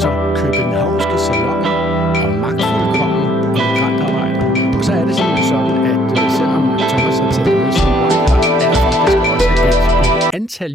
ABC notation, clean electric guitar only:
X:1
M:4/4
L:1/8
Q:"Swing 16ths" 1/4=93
K:Am
V:1 name="Clean electric guitar"
[G,DEB]3 [G,DEB]2 [G,DEB]2 z | [G,CEA]3 [G,CEB]4- [G,CEB] | [G,CEA]3 [G,CEA]2 [G,CEA]3 | [E,B,DG]3 [E,B,DA]4- [E,B,DA] |]